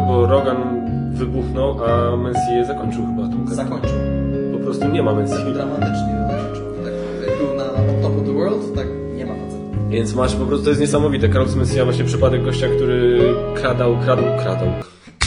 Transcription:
Already playing: F#2 C#4 F#4 F#5
0.37 A#3 F5
0.86 C#2 D#4
1.36 F#4
1.85 F#2 C#3 D#5
2.33 C#2 A#3 F#5
2.83 A#2
3.32 C3
3.82 C#2 C#3 F3 G#3 C#4 F4 C#5
4.33 G#3
4.80 G#1 C#4 F5
5.29 F4 D#5
5.76 C#2 G#2
5.82 F5
6.27 G#1 G#3 D#5
6.77 F3
7.27 C#4 C#5
7.75 G#1 G#2 D#3 G#3 C#4 F#4
8.24 G#3
8.74 D#2 C#4
9.26 F#4
9.68 C5
9.73 G#1 G#2
10.22 D#2 G#3
10.70 A#1 C#3
10.95 G#1
11.19 F#1 D#3
11.45 F1
11.69 E1 E3 G#3 B3 G#4
12.19 E1
12.68 G#4
13.17 G#4 D#5
13.67 B2
13.85 C#5
14.16 G#4 E5
14.63 E1 D#3
14.80 D#5

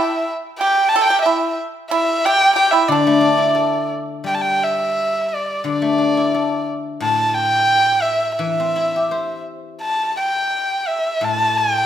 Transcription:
Already playing: E4 E5
0.59 G4 G5
0.89 A5
0.96 A4
1.04 G5
1.10 G4
1.22 E4 E5
1.90 E4 E5
2.25 G4 G5
2.56 G4 G5
2.71 E4 E5
2.88 D3 D4 D5
3.07 A3
3.21 D4
3.37 E4
3.55 A4
4.24 G3 G5
4.35 A5
4.42 G5
4.64 E5
5.35 D5
5.64 D3
5.70 D5
5.82 A3
5.98 D4
6.17 E4
6.34 A4
7.00 A2 A5
7.30 A5
7.34 G5
8.02 E5
8.37 E3 E5
8.60 C4
8.76 E4
8.96 G4
9.11 C5
9.82 A5
10.17 G5
10.87 E5
11.21 A2 A5
11.58 G5

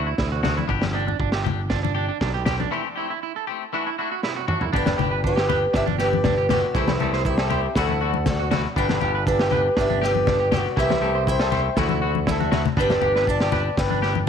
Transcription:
Already playing: D2
0.06 E4
0.18 D2 E4, kick, snare
0.32 F#4
0.43 D4 F#4, snare, low conga
0.57 E4, high conga
0.68 G1 B3 D4 G4, muted clean electric guitar stroke, kick
0.82 snare, high conga
0.93 D4 G4
1.08 D4, high conga
1.20 G1 D4, kick
1.32 G4, snare
1.44 D4 G4, high conga, low conga
1.70 D4, kick, snare
1.83 D4, high conga
1.95 D4 G4
2.09 D4
2.21 B1 D4, kick, snare
2.34 G4
2.46 G4, snare, low conga
2.60 D4, high conga
2.71 E3 A3 C4 E4 G4
2.96 A3 C4 E4 G4
3.10 E4
3.23 E4
3.36 A4
3.47 A3 C4 G4
3.73 E3 A3 D4 E4 F#4
3.87 E4
3.99 A3 D4 E4 F#4
4.12 F#4
4.23 E4, snare
4.36 F#4
4.48 A3 D4 F#4, mid tom
4.61 E4, floor tom
4.73 G1 B3 D4 G4 D5 G5, kick
4.77 B4
4.86 D4, snare, high conga
4.98 G1 D4 G4, low conga
5.11 B4
5.24 D4 G4 B4 D5, kick
5.36 G4, snare
5.49 D4 G4 B4, snare, low conga
5.73 G1 D4 G4 B4 E5, kick, snare
5.86 D4, high conga
5.98 G4 B4 D5, snare
6.04 D4
6.13 high conga
6.24 D4, kick, snare, low conga
6.38 G4
6.49 F#4 G4 B4 D5, snare, low conga
6.53 D4
6.74 C2 E3 A3 E4 G4 A4 C5, muted clean electric guitar stroke, kick
6.88 E4, snare, high conga
7.00 C2 A3 E4 G4 A4, low conga
7.13 C5, snare
7.25 E4 C5 E5, kick
7.29 G4
7.38 A4, snare
7.50 A3 E4 G4 C5, low conga
7.75 D2 E3 A3 E4 F#4 D5 F#5, kick, snare
7.80 A4
7.88 E4, high conga
8.01 A3 E4 F#4
8.14 high conga
8.26 F#4 A4 D5, kick, snare, low conga
8.40 F#4
8.51 A3 E4 F#4, snare, high conga, low conga
8.76 G1 B3 D4 G4 B4 D5 G5, kick
8.89 D4, snare, high conga
9.00 G1 D4 G4, low conga
9.15 B4
9.27 D4 G4 B4 D5, kick
9.39 G4, snare
9.51 D4 G4 B4, low conga
9.77 G1 D4 G4 B4, kick, snare
9.81 E5
9.90 D4, high conga
10.02 D4 G4 B4, snare
10.06 D5
10.15 high conga
10.27 D4, kick, snare, low conga
10.40 G4
10.52 G4 B4, muted clean electric guitar stroke, snare, high conga, low conga
10.56 F#4 D5
10.77 C2 E3 A3 E4 G4 C5 E5, kick, snare
10.81 G4
10.90 E4, snare, high conga
11.02 C2 A3 E4 G4 A4
11.15 C5
11.27 E4 C5 E5 G5, kick
11.39 A4, snare
11.51 A3 E4 G4 C5, snare, low conga
11.77 D2 E3 A3 E4 F#4 A4 D5, kick, snare, high conga
11.89 E4, high conga
12.02 E4 F#4
12.15 high conga
12.27 E4 A4 E5, kick, snare, high conga
12.31 A4
12.40 F#4, high conga
12.52 A3 E4 F#4, snare, low conga
12.65 low conga
12.77 G1 B3 D4 G4 B4 D5, kick, snare
12.81 G4
12.90 D4, snare, high conga
13.01 G1 D4 G4, low conga
13.16 B4, snare
13.27 D4 D5 A5, kick
13.40 G4, snare
13.52 D4 G4 B4, snare, low conga
13.77 G1 B4 D5 G5, muted clean electric guitar stroke, kick, snare
13.90 D4, high conga
14.02 D4 G4, snare
14.15 high conga

